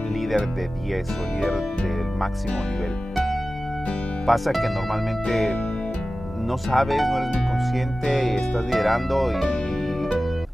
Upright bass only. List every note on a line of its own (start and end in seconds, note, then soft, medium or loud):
0.00 0.17 A1 medium
0.38 1.57 E1 medium
1.77 2.96 G1 medium
3.17 4.35 D2 medium
4.56 5.74 A1 medium
5.94 7.13 E2 medium
7.34 7.93 B1 medium
8.03 8.62 B1 medium
8.72 9.32 C#2 medium
9.42 10.01 D2 medium
10.11 10.45 E2 medium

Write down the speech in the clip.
líder de 10 o el líder del máximo nivel. Pasa que normalmente no sabes, no eres muy consciente, estás liderando y, y